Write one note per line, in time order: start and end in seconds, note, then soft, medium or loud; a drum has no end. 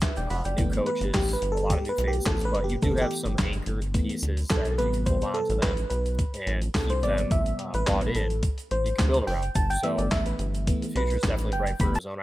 0.01 0.17 B4 medium
0.01 0.16 E5 medium
0.01 kick loud
0.01 snare loud
0.01 clap medium
0.01 closed hi-hat loud
0.01 shaker medium
0.16 0.27 E1 medium
0.16 0.30 D5 medium
0.16 0.30 G5 medium
0.16 closed hi-hat soft
0.16 shaker medium
0.30 0.42 F1 loud
0.30 0.45 F#5 medium
0.30 0.44 B5 medium
0.30 open hi-hat medium
0.30 shaker medium
0.44 0.55 F#1 loud
0.44 0.72 D5 medium
0.44 0.72 G5 medium
0.44 closed hi-hat medium
0.44 shaker medium
0.57 0.80 G1 loud
0.57 2.78 E3 soft
0.57 2.79 A3 soft
0.57 2.79 B3 medium
0.57 kick loud
0.57 closed hi-hat medium
0.57 shaker medium
0.72 closed hi-hat medium
0.72 shaker medium
0.86 1.15 B4 medium
0.86 closed hi-hat medium
1.01 1.11 G1 loud
1.01 closed hi-hat medium
1.01 shaker soft
1.14 1.36 A1 medium
1.14 1.33 G4 loud
1.14 kick loud
1.14 snare loud
1.14 clap medium
1.14 closed hi-hat medium
1.14 shaker medium
1.28 closed hi-hat medium
1.28 shaker medium
1.33 1.52 B4 medium
1.42 1.76 G1 medium
1.42 closed hi-hat medium
1.42 shaker medium
1.52 1.71 A4 medium
1.57 closed hi-hat soft
1.57 shaker medium
1.70 1.88 G4 medium
1.70 kick loud
1.70 closed hi-hat loud
1.70 shaker medium
1.85 closed hi-hat soft
1.85 shaker medium
1.89 2.08 B4 medium
1.98 2.20 B1 medium
1.98 closed hi-hat medium
2.08 2.27 G4 medium
2.13 closed hi-hat medium
2.13 shaker medium
2.25 2.56 A1 loud
2.25 2.44 A4 medium
2.25 kick loud
2.25 snare loud
2.25 clap medium
2.25 closed hi-hat loud
2.25 shaker medium
2.40 closed hi-hat medium
2.40 shaker medium
2.45 2.64 B4 loud
2.54 2.76 F#1 loud
2.54 closed hi-hat medium
2.64 2.83 G4 medium
2.69 closed hi-hat medium
2.69 shaker medium
2.82 3.05 G1 medium
2.82 3.93 E3 soft
2.82 3.93 A3 soft
2.82 3.94 B3 medium
2.82 3.02 A4 medium
2.82 kick loud
2.82 closed hi-hat medium
2.82 shaker medium
2.97 closed hi-hat soft
2.97 shaker medium
3.01 3.53 G4 medium
3.11 closed hi-hat medium
3.25 3.36 G1 medium
3.25 closed hi-hat medium
3.25 shaker soft
3.38 3.61 G1 medium
3.38 kick loud
3.38 snare loud
3.38 clap loud
3.38 closed hi-hat medium
3.38 shaker medium
3.53 closed hi-hat soft
3.53 shaker soft
3.66 4.00 G1 loud
3.66 closed hi-hat medium
3.66 shaker medium
3.82 closed hi-hat soft
3.82 shaker soft
3.94 4.20 E3 soft
3.94 4.20 A3 soft
3.94 4.20 B3 medium
3.94 kick loud
3.94 closed hi-hat loud
3.94 shaker medium
4.09 closed hi-hat soft
4.09 shaker medium
4.22 4.45 D2 medium
4.22 closed hi-hat medium
4.37 closed hi-hat medium
4.37 shaker medium
4.50 4.81 B1 loud
4.50 4.80 A4 medium
4.50 kick loud
4.50 snare loud
4.50 clap loud
4.50 closed hi-hat medium
4.50 shaker medium
4.65 closed hi-hat medium
4.65 shaker soft
4.78 5.23 A1 medium
4.78 5.58 C3 medium
4.78 5.59 G3 medium
4.78 5.59 B3 medium
4.78 5.07 B4 loud
4.78 closed hi-hat medium
4.93 closed hi-hat soft
4.93 shaker medium
5.06 5.32 C5 medium
5.06 kick loud
5.06 closed hi-hat medium
5.06 shaker medium
5.21 closed hi-hat medium
5.21 shaker medium
5.34 5.63 A4 medium
5.34 closed hi-hat medium
5.49 5.60 A1 loud
5.49 closed hi-hat medium
5.49 shaker soft
5.62 5.85 A1 loud
5.62 5.89 B4 loud
5.62 kick loud
5.62 snare loud
5.62 clap medium
5.62 closed hi-hat loud
5.62 shaker medium
5.77 closed hi-hat medium
5.77 shaker medium
5.90 6.25 B1 medium
5.90 6.42 B4 medium
5.90 closed hi-hat medium
5.90 shaker medium
6.06 closed hi-hat soft
6.06 shaker medium
6.19 kick loud
6.19 closed hi-hat loud
6.19 shaker medium
6.34 closed hi-hat medium
6.34 shaker medium
6.47 6.69 A1 medium
6.47 closed hi-hat medium
6.62 closed hi-hat medium
6.62 shaker medium
6.75 7.04 C2 loud
6.75 6.90 A4 medium
6.75 kick loud
6.75 snare loud
6.75 clap medium
6.75 closed hi-hat medium
6.75 shaker medium
6.89 7.03 C5 medium
6.89 closed hi-hat medium
6.89 shaker soft
7.03 7.25 G#1 medium
7.03 7.83 C3 medium
7.03 7.83 G3 medium
7.03 7.83 B3 medium
7.03 7.32 D5 loud
7.03 closed hi-hat medium
7.18 closed hi-hat medium
7.18 shaker medium
7.31 7.53 A1 loud
7.31 7.71 E5 loud
7.31 kick loud
7.31 closed hi-hat medium
7.31 shaker medium
7.46 closed hi-hat soft
7.46 shaker medium
7.59 closed hi-hat medium
7.74 7.84 A1 loud
7.74 8.17 B4 medium
7.74 closed hi-hat medium
7.74 shaker soft
7.87 8.09 A1 loud
7.87 8.12 C3 soft
7.87 8.12 G3 soft
7.87 8.12 B3 medium
7.87 kick loud
7.87 snare loud
7.87 clap medium
7.87 closed hi-hat loud
7.87 shaker medium
8.01 closed hi-hat medium
8.01 shaker soft
8.15 8.49 A1 loud
8.15 8.42 A4 medium
8.15 closed hi-hat medium
8.15 shaker medium
8.30 closed hi-hat soft
8.30 shaker medium
8.43 kick loud
8.43 closed hi-hat loud
8.43 shaker medium
8.58 closed hi-hat medium
8.58 shaker medium
8.71 8.93 A1 loud
8.71 9.29 C5 medium
8.71 closed hi-hat medium
8.86 closed hi-hat medium
8.86 shaker medium
8.99 9.21 D2 loud
8.99 kick loud
8.99 snare loud
8.99 clap medium
8.99 closed hi-hat medium
8.99 shaker medium
9.14 closed hi-hat medium
9.14 shaker soft
9.27 9.49 F#1 medium
9.27 9.56 G5 medium
9.27 open hi-hat medium
9.42 closed hi-hat soft
9.42 shaker medium
9.55 9.78 G1 loud
9.55 9.71 A5 medium
9.55 kick loud
9.55 closed hi-hat medium
9.55 shaker medium
9.70 9.84 G5 loud
9.70 closed hi-hat soft
9.70 shaker medium
9.83 10.66 E3 medium
9.83 10.67 A3 medium
9.83 10.67 B3 medium
9.83 9.99 E5 medium
9.83 closed hi-hat medium
9.98 10.09 G1 medium
9.98 10.12 D5 medium
9.98 closed hi-hat medium
9.98 shaker soft
10.11 10.34 A1 medium
10.11 10.27 E5 medium
10.11 kick loud
10.11 snare loud
10.11 clap medium
10.11 closed hi-hat medium
10.11 shaker medium
10.26 10.52 B4 medium
10.26 closed hi-hat medium
10.26 shaker medium
10.39 10.73 G1 medium
10.39 closed hi-hat medium
10.39 shaker medium
10.54 closed hi-hat soft
10.54 shaker medium
10.67 10.93 E3 soft
10.67 10.93 A3 soft
10.67 10.93 B3 medium
10.67 kick loud
10.67 closed hi-hat loud
10.67 shaker medium
10.82 closed hi-hat medium
10.82 shaker medium
10.95 11.18 B1 medium
10.95 11.54 B4 loud
10.95 closed hi-hat medium
11.10 closed hi-hat medium
11.10 shaker medium
11.23 11.53 A1 loud
11.23 kick loud
11.23 snare loud
11.23 clap medium
11.23 closed hi-hat loud
11.23 shaker medium
11.38 closed hi-hat medium
11.38 shaker medium
11.52 11.74 F#1 medium
11.52 11.81 G5 medium
11.52 closed hi-hat medium
11.66 closed hi-hat medium
11.66 shaker medium
11.80 11.99 G1 loud
11.80 11.99 E3 medium
11.80 11.99 A3 soft
11.80 11.99 B3 medium
11.80 11.96 B5 medium
11.80 kick loud
11.80 closed hi-hat medium
11.80 shaker medium
11.94 11.99 A5 loud
11.94 closed hi-hat medium
11.94 shaker medium